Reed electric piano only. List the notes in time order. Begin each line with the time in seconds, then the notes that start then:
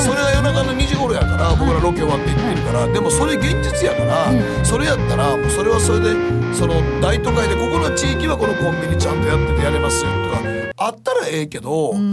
0.04 D4 G4
0.35 A#2 F3
0.63 D4 G4
0.93 D4 G4
1.10 A#2 F3
1.22 D4 G4
1.67 G#3 C4 D4 G4
1.79 A#2 F3
1.96 G#3 C4 D4 G4
2.07 D4 G4
2.25 A#2 F3
2.37 D4 G4
2.66 A#2 F3
2.95 D4 G#4
3.24 D4 G#4
3.41 A#2 F3
3.53 D4 G#4
3.98 C4 D4 G#4
4.11 A#2 F3
4.28 C4 D4 G#4
4.39 D4 G#4
4.57 A#2 F3
4.68 D4 G#4
4.98 A#2 F3
5.27 D4 G#4
5.55 D4 G#4
5.73 A#2 F3
5.84 D4 G#4
6.30 C4 D4 G#4
6.41 A#2 F3
6.58 C4 D4 G#4
6.87 C4 D4 G#4
7.16 A#2 F3
7.27 D#3 A#3
7.57 F4 G4
7.85 F4 G4
8.03 D#3 A#3
8.14 F4 G4
8.60 C#4 F4 G4
8.72 D#3 A#3
8.89 C#4 F4 G4
9.00 F4 G4
9.18 D#3 A#3
9.28 F4 G4
9.57 D#3 A#3
9.86 F4 G4
10.15 F4 G4
10.32 D#3 A#3
10.43 F4 G4